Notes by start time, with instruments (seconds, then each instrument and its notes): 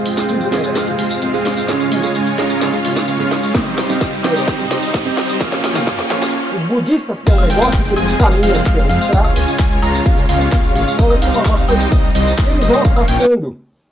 Already playing: string section F2 C3 G#3, grand piano G#3 C4 F4 G#4, riser
0.06 supersaw synth G#3 C4 F4 C5 G5, open hi-hat
0.17 grand piano G#3 C4 F4 G#4, snare, closed hi-hat, tambourine
0.29 supersaw synth G#3 C4 F4 C5 G5, closed hi-hat, tambourine
0.41 closed hi-hat, tambourine
0.52 grand piano G#3 C4 F4 G#4, supersaw synth G#3 C4 F4 C5 G#5, snare, open hi-hat
0.64 closed hi-hat, tambourine
0.75 supersaw synth G#3 C4 F4 C5 F5, snare, closed hi-hat, tambourine
0.86 grand piano G#3 C4 F4 G#4, closed hi-hat, tambourine
0.99 supersaw synth G#3 C4 F4 C5 F5, open hi-hat
1.10 closed hi-hat, tambourine
1.22 supersaw synth G#3 C4 F4 C5 F5, closed hi-hat, tambourine
1.33 grand piano G#3 C4 F4 G#4, tambourine
1.45 supersaw synth G#3 C4 F4 C5 F5, snare, open hi-hat
1.57 supersaw synth G#3 C4 F4 C5 F5, closed hi-hat, tambourine
1.68 grand piano C#3 G#3 C#4 F4 G#4, string section C#3 F4, supersaw synth G#3 C#4 F4 C#5 F5, snare, closed hi-hat, tambourine
1.80 closed hi-hat, tambourine
1.92 supersaw synth G#3 C#4 F4 C#5 G#5, open hi-hat
2.03 grand piano C#3 G#3 C#4 F4 G#4, closed hi-hat, tambourine
2.15 supersaw synth G#3 C#4 F4 C#5 G#5, closed hi-hat, tambourine
2.27 closed hi-hat, tambourine
2.38 grand piano C#3 G#3 C#4 F4 G#4, supersaw synth G#3 C#4 F4 C#5 A#5, snare, open hi-hat
2.50 closed hi-hat, tambourine
2.61 supersaw synth G#3 C#4 F4 C#5 F5, snare, closed hi-hat, tambourine
2.73 grand piano C#3 G#3 C#4 F4 G#4, closed hi-hat, tambourine
2.85 supersaw synth G#3 C#4 F4 C#5 F5, open hi-hat
2.96 snare, closed hi-hat, tambourine
3.08 supersaw synth G#3 C#4 F4 C#5 F5, closed hi-hat, tambourine
3.19 grand piano C#3 G#3 C#4 F4 G#4, tambourine
3.31 supersaw synth G#3 C#4 F4 C#5 F5, snare, open hi-hat
3.43 supersaw synth G#3 C#4 F4 C#5 F5, closed hi-hat, tambourine
3.54 grand piano C3 G3 C4 D#4 G4, string section C3 G3 D#4, supersaw synth G3 C4 D#4 C5 D#5, kick, snare, closed hi-hat, tambourine
3.66 closed hi-hat, tambourine
3.78 supersaw synth G3 C4 D#4 C5 F5, snare, open hi-hat
3.89 grand piano C3 G3 C4 D#4 G4, closed hi-hat, tambourine
4.01 supersaw synth G3 C4 D#4 C5 F5, kick, snare, closed hi-hat, tambourine
4.13 closed hi-hat, tambourine
4.24 grand piano C3 G3 C4 D#4 G4, supersaw synth G3 C4 D#4 C5 G5, snare, open hi-hat
4.36 closed hi-hat, tambourine
4.48 supersaw synth G3 C4 D#4 C5 D#5, kick, snare, closed hi-hat, tambourine
4.59 grand piano C3 G3 C4 D#4 G4, closed hi-hat, tambourine
4.71 supersaw synth G3 C4 D#4 C5 D#5, snare, open hi-hat
4.83 closed hi-hat, tambourine
4.94 supersaw synth G3 C4 D#4 C5 D#5, kick, snare, closed hi-hat, tambourine
5.05 grand piano C3 G3 C4 D#4 G4, tambourine
5.17 supersaw synth G3 C4 D#4 C5 D#5, snare, open hi-hat
5.29 supersaw synth G3 C4 D#4 C5 D#5, closed hi-hat, tambourine
5.40 grand piano A#2 F3 A#3 C#4 F4, string section A#2 F3 C#4, supersaw synth A#3 C#4 F4 C#5 F5, kick, snare, closed hi-hat, tambourine
5.52 snare, closed hi-hat, tambourine
5.64 supersaw synth A#3 C#4 F4 C#5 G5, snare, open hi-hat
5.75 grand piano A#2 F3 A#3 C#4 F4, snare, closed hi-hat, tambourine
5.87 supersaw synth A#3 C#4 F4 C#5 G5, kick, snare, closed hi-hat, tambourine
5.99 snare, closed hi-hat, tambourine
6.10 grand piano A#2 F3 A#3 C#4 F4, supersaw synth A#3 C#4 F4 C#5 G#5, snare, open hi-hat
6.22 snare, closed hi-hat, tambourine
7.27 detuned saw bass F1, string section F3 C4 G#4, supersaw synth G#3 C4 F4 C5 F5, digital synth lead F5, kick, closed hi-hat, crash, tambourine, impact
7.38 closed hi-hat, tambourine, high woodblock
7.50 detuned saw bass F1, supersaw synth G#3 C4 F4 C5 G5, digital synth lead G5, open hi-hat
7.62 closed hi-hat, tambourine
7.73 detuned saw bass F1, supersaw synth G#3 C4 F4 C5 G5, digital synth lead G5, kick, clap, closed hi-hat, tambourine
7.85 closed hi-hat, tambourine
7.96 detuned saw bass F1, supersaw synth G#3 C4 F4 C5 G#5, digital synth lead G#5, open hi-hat, high woodblock
8.08 closed hi-hat, tambourine
8.20 detuned saw bass F1, supersaw synth G#3 C4 F4 C5 F5, digital synth lead F5, kick, closed hi-hat, tambourine
8.31 closed hi-hat, tambourine
8.43 detuned saw bass F1, supersaw synth G#3 C4 F4 C5 F5, digital synth lead F5, open hi-hat
8.55 closed hi-hat, tambourine
8.66 detuned saw bass F1, supersaw synth G#3 C4 F4 C5 F5, digital synth lead F5, kick, clap, closed hi-hat, tambourine
8.78 closed hi-hat, tambourine
8.89 detuned saw bass F2, supersaw synth G#3 C4 F4 C5 F5, digital synth lead F5, open hi-hat
9.01 supersaw synth G#3 C4 F4 C5 F5, digital synth lead F5, closed hi-hat, tambourine
9.13 detuned saw bass C#2, string section C#3 G#3 F4, supersaw synth G#3 C#4 F4 C#5 F5, digital synth lead F5, kick, closed hi-hat, tambourine
9.24 closed hi-hat, tambourine, high woodblock
9.36 detuned saw bass C#2, supersaw synth G#3 C#4 F4 C#5 G#5, digital synth lead G#5, open hi-hat
9.48 tambourine
9.59 detuned saw bass C#2, supersaw synth G#3 C#4 F4 C#5 G#5, digital synth lead G#5, kick, clap, closed hi-hat, tambourine
9.71 closed hi-hat, tambourine
9.82 detuned saw bass C#2, supersaw synth G#3 C#4 F4 C#5 A#5, digital synth lead A#5, open hi-hat, high woodblock
9.94 closed hi-hat, tambourine
10.06 detuned saw bass C#2, supersaw synth G#3 C#4 F4 C#5 F5, digital synth lead F5, kick, closed hi-hat, tambourine
10.17 closed hi-hat, tambourine
10.29 detuned saw bass C#2, supersaw synth G#3 C#4 F4 C#5 F5, digital synth lead F5, open hi-hat
10.41 closed hi-hat, tambourine
10.52 detuned saw bass C#2, supersaw synth G#3 C#4 F4 C#5 F5, digital synth lead F5, kick, clap, closed hi-hat, tambourine
10.64 closed hi-hat, tambourine
10.75 detuned saw bass G#1, supersaw synth G#3 C#4 F4 C#5 F5, digital synth lead F5, open hi-hat
10.87 supersaw synth G#3 C#4 F4 C#5 F5, digital synth lead F5, closed hi-hat, tambourine
10.99 detuned saw bass C2, string section C3 G3 D#4, supersaw synth G3 C4 D#4 C5 D#5, digital synth lead D#5, kick, closed hi-hat, tambourine
11.10 closed hi-hat, tambourine, high woodblock
11.22 detuned saw bass C2, supersaw synth G3 C4 D#4 C5 F5, digital synth lead F5, open hi-hat
11.34 closed hi-hat, tambourine
11.45 detuned saw bass C2, supersaw synth G3 C4 D#4 C5 F5, digital synth lead F5, kick, clap, closed hi-hat, tambourine
11.57 closed hi-hat, tambourine
11.68 detuned saw bass C2, supersaw synth G3 C4 D#4 C5 G5, digital synth lead G5, open hi-hat, high woodblock
11.80 closed hi-hat, tambourine
11.92 detuned saw bass C2, supersaw synth G3 C4 D#4 C5 D#5, digital synth lead D#5, kick, closed hi-hat, tambourine
12.03 closed hi-hat, tambourine
12.15 detuned saw bass C2, supersaw synth G3 C4 D#4 C5 D#5, digital synth lead D#5, open hi-hat
12.27 closed hi-hat, tambourine
12.38 detuned saw bass C2, supersaw synth G3 C4 D#4 C5 D#5, digital synth lead D#5, kick, clap, closed hi-hat, tambourine
12.50 closed hi-hat, tambourine
12.62 detuned saw bass G1, supersaw synth G3 C4 D#4 C5 D#5, digital synth lead D#5, open hi-hat
12.73 supersaw synth G3 C4 D#4 C5 D#5, digital synth lead D#5, closed hi-hat, tambourine
12.85 detuned saw bass A#1, string section F3 A#3 C#4, supersaw synth A#3 C#4 F4 C#5 F5, digital synth lead F5, kick, closed hi-hat, tambourine
12.96 closed hi-hat, tambourine, high woodblock
13.08 detuned saw bass A#1, supersaw synth A#3 C#4 F4 C#5 G5, digital synth lead G5, open hi-hat
13.20 closed hi-hat, tambourine